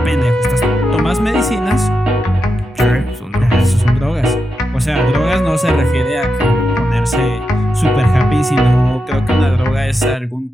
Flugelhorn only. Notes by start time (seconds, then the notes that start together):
Already playing: B4
0.83 G#4
1.37 F#4
4.98 B4
5.16 C#5
5.71 B4
6.43 A#4
7.15 F#4
7.51 F#4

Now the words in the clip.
pendejo, estás, tomas medicinas. Sí, son Ah, drogas. eso son drogas. O sea, drogas no se refiere a que ponerse super happy, sino creo que una droga es algún